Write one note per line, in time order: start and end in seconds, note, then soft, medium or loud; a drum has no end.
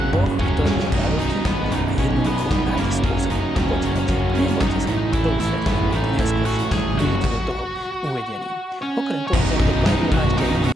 0.00 0.38 F#2 loud
0.00 0.39 C#3 loud
0.00 0.39 F#3 loud
0.00 0.10 F#5 medium
0.13 0.24 F#1 medium
0.13 mid tom medium
0.26 kick medium
0.39 0.50 F#1 loud
0.39 0.64 F#2 medium
0.39 0.65 C#3 medium
0.39 0.65 F#3 medium
0.39 0.89 C#4 medium
0.39 0.89 C#5 medium
0.39 kick loud
0.39 mid tom medium
0.53 0.64 F#1 loud
0.66 0.87 C#1 medium
0.66 0.91 F#2 medium
0.66 0.91 C#3 medium
0.66 0.91 F#3 medium
0.66 snare loud
0.79 snare medium
0.92 1.14 B0 loud
0.92 1.18 B1 medium
0.92 2.24 B1 medium
0.92 1.18 F#2 medium
0.92 1.19 B2 medium
0.92 1.17 D#4 medium
0.92 1.18 D#5 medium
0.92 kick loud
0.92 crash loud
1.18 1.30 B0 medium
1.18 1.43 B1 medium
1.18 1.43 F#2 medium
1.18 2.51 B2 medium
1.18 1.44 B2 medium
1.18 1.43 D#4 medium
1.18 1.46 D#5 medium
1.18 closed hi-hat medium
1.44 1.66 G#1 medium
1.44 1.70 B1 medium
1.44 1.71 F#2 medium
1.44 1.71 B2 medium
1.44 1.70 B3 medium
1.44 1.97 D#4 medium
1.44 1.74 B4 medium
1.44 kick loud
1.44 snare loud
1.44 closed hi-hat medium
1.71 1.93 B0 medium
1.71 1.96 B1 loud
1.71 1.98 F#2 medium
1.71 1.98 B2 loud
1.71 2.22 F#3 medium
1.71 1.79 D#4 medium
1.71 1.79 D#5 medium
1.71 closed hi-hat medium
1.98 2.22 B1 medium
1.98 2.40 B1 medium
1.98 2.23 F#2 medium
1.98 2.24 B2 medium
1.98 2.23 C#4 medium
1.98 2.77 D#4 medium
1.98 2.23 C#5 medium
1.98 kick loud
1.98 closed hi-hat medium
2.23 2.48 B1 medium
2.23 2.49 F#2 medium
2.23 2.50 B2 medium
2.23 2.77 F#3 medium
2.23 2.74 B3 medium
2.23 2.80 B4 medium
2.23 closed hi-hat medium
2.38 closed hi-hat medium
2.50 2.61 F1 medium
2.50 2.75 B1 medium
2.50 2.75 F#2 medium
2.50 2.76 B2 medium
2.50 kick loud
2.50 snare loud
2.50 closed hi-hat medium
2.76 3.19 F#1 medium
2.76 3.02 F#2 medium
2.76 3.03 C#3 medium
2.76 3.03 F#3 medium
2.76 3.03 A#3 medium
2.76 3.05 A#4 medium
2.76 closed hi-hat medium
3.03 3.28 F#2 medium
3.03 4.35 F#2 medium
3.03 3.29 C#3 medium
3.03 3.29 F#3 loud
3.03 3.29 C#4 medium
3.03 3.29 C#5 loud
3.03 kick loud
3.03 closed hi-hat medium
3.29 3.41 F#1 loud
3.29 3.54 F#2 medium
3.29 3.55 C#3 medium
3.29 3.55 F#3 loud
3.29 4.62 A#3 medium
3.29 3.55 D#4 medium
3.29 3.55 D#5 medium
3.29 closed hi-hat medium
3.55 3.77 D#1 medium
3.55 3.81 F#2 medium
3.55 3.82 C#3 loud
3.55 3.83 F#3 loud
3.55 4.58 C#4 medium
3.55 4.08 F#4 medium
3.55 4.65 C#5 medium
3.55 kick loud
3.55 snare loud
3.55 closed hi-hat medium
3.82 4.04 F#1 medium
3.82 4.07 F#2 loud
3.82 4.08 C#3 loud
3.82 4.09 F#3 loud
3.82 4.35 C#4 medium
3.82 closed hi-hat medium
3.95 closed hi-hat medium
4.08 4.33 F#2 medium
4.08 4.51 F#2 medium
4.08 4.34 C#3 medium
4.08 4.35 F#3 loud
4.08 4.88 F#4 medium
4.08 kick loud
4.08 closed hi-hat medium
4.35 4.61 F#2 medium
4.35 4.61 C#3 medium
4.35 4.62 F#3 medium
4.35 4.88 C#4 medium
4.35 closed hi-hat medium
4.48 closed hi-hat medium
4.60 4.72 F#1 medium
4.60 4.87 F#2 medium
4.60 4.87 C#3 loud
4.60 4.88 F#3 medium
4.60 4.87 F#3 medium
4.60 5.11 D#4 medium
4.60 5.13 D#5 medium
4.60 kick loud
4.60 snare loud
4.60 closed hi-hat medium
4.87 5.30 A1 medium
4.87 5.13 A2 medium
4.87 5.15 A2 medium
4.87 5.13 E3 loud
4.87 5.14 A3 medium
4.87 closed hi-hat medium
5.13 5.39 A2 medium
5.13 5.40 E3 medium
5.13 5.40 A3 loud
5.13 5.39 E4 medium
5.13 5.38 E5 loud
5.13 kick loud
5.13 closed hi-hat medium
5.40 5.51 A1 medium
5.40 5.65 A2 medium
5.40 5.65 E3 medium
5.40 5.66 A3 medium
5.40 5.65 E4 medium
5.40 5.65 E5 medium
5.40 closed hi-hat medium
5.66 5.88 F#1 medium
5.66 5.90 A2 loud
5.66 5.91 E3 medium
5.66 5.92 A3 loud
5.66 5.92 B3 medium
5.66 5.94 B4 loud
5.66 kick loud
5.66 snare loud
5.66 closed hi-hat medium
5.92 6.13 A1 medium
5.92 6.17 A2 loud
5.92 6.18 E3 medium
5.92 6.19 A3 loud
5.92 6.17 D#4 medium
5.92 6.19 D#5 medium
5.92 closed hi-hat medium
6.18 6.43 A2 medium
6.18 6.61 A2 loud
6.18 6.44 E3 loud
6.18 6.44 A3 medium
6.18 6.44 E4 medium
6.18 6.45 E5 loud
6.18 kick loud
6.18 closed hi-hat medium
6.44 6.69 A2 medium
6.44 6.70 E3 medium
6.44 6.70 A3 loud
6.44 6.70 F#4 medium
6.44 6.70 F#5 medium
6.44 closed hi-hat medium
6.59 closed hi-hat medium
6.70 6.82 G#1 loud
6.70 6.96 A2 medium
6.70 6.96 E3 medium
6.70 6.97 A3 loud
6.70 6.97 G#4 medium
6.70 6.99 G#5 loud
6.70 kick loud
6.70 snare loud
6.70 closed hi-hat medium
6.97 7.18 F#1 loud
6.97 7.22 F#2 loud
6.97 7.23 C#3 loud
6.97 7.23 F#3 medium
6.97 8.78 F#4 medium
6.97 8.77 F#5 medium
6.97 snare soft
6.97 closed hi-hat medium
7.24 kick loud
7.24 crash loud
8.82 9.24 C#4 medium
8.82 9.24 C#5 medium
9.27 9.34 C#5 medium
9.32 9.44 B0 loud
9.32 9.57 B1 medium
9.32 9.58 F#2 loud
9.32 9.59 B2 loud
9.32 10.37 F#3 medium
9.32 9.83 D#4 medium
9.32 9.86 D#5 medium
9.32 kick loud
9.32 crash loud
9.59 9.70 B0 medium
9.59 9.83 B1 medium
9.59 9.84 F#2 medium
9.59 9.85 B2 loud
9.59 kick loud
9.59 open hi-hat medium
9.73 9.94 B0 medium
9.84 10.10 B1 loud
9.84 10.10 F#2 loud
9.84 10.11 B2 loud
9.84 10.11 D#4 medium
9.84 10.13 D#5 loud
9.84 snare loud
9.84 open hi-hat medium
10.11 10.33 B0 medium
10.11 10.35 B1 medium
10.11 10.37 F#2 loud
10.11 10.37 B2 loud
10.11 10.37 F#4 medium
10.11 10.39 F#5 loud
10.11 kick loud
10.11 open hi-hat medium
10.36 10.62 B1 medium
10.36 10.63 F#2 loud
10.36 10.64 B2 loud
10.36 10.72 F#3 medium
10.36 10.63 D#4 medium
10.36 10.65 D#5 medium
10.36 open hi-hat medium
10.52 10.72 B0 medium
10.63 10.72 B1 medium
10.63 10.72 F#2 medium
10.63 10.72 B2 medium
10.63 10.72 F#4 medium
10.63 10.72 F#5 medium
10.63 open hi-hat medium